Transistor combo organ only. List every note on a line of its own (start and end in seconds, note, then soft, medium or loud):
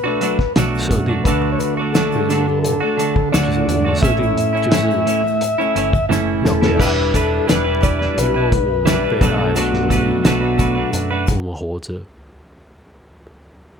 0.00 0.53 B4 medium
1.24 1.50 B4 medium
1.52 1.60 C#5 medium
1.59 1.75 B4 medium
1.92 2.59 A4 medium
2.63 3.29 A4 medium
3.32 3.98 D5 loud
4.02 6.06 E5 loud
6.45 6.80 A4 medium
6.80 7.15 B4 loud
7.15 7.47 A4 medium
7.49 7.85 B4 medium
7.83 8.19 D5 medium
8.19 9.25 B4 loud
9.24 9.55 A4 medium
9.57 10.91 F#4 medium